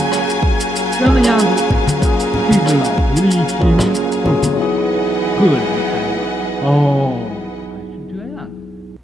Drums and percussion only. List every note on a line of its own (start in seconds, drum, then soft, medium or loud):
0.12 cross-stick medium
0.12 shaker medium
0.30 shaker soft
0.43 kick loud
0.60 shaker medium
0.76 shaker medium
0.92 shaker soft
1.06 kick loud
1.24 cross-stick medium
1.24 shaker medium
1.39 shaker medium
1.57 shaker soft
1.70 kick medium
1.70 low conga medium
1.88 high conga medium
1.88 shaker medium
2.02 kick loud
2.02 shaker medium
2.20 shaker soft
2.34 low conga medium
2.51 high conga medium
2.51 shaker medium
2.66 cross-stick medium
2.66 shaker medium
2.85 shaker soft
2.98 kick medium
3.17 shaker medium
3.31 shaker medium
3.49 shaker soft
3.62 kick loud
3.79 cross-stick medium
3.79 low conga medium
3.79 shaker medium
3.95 shaker medium
4.12 shaker soft
4.26 low conga medium
4.43 high conga medium
4.43 shaker medium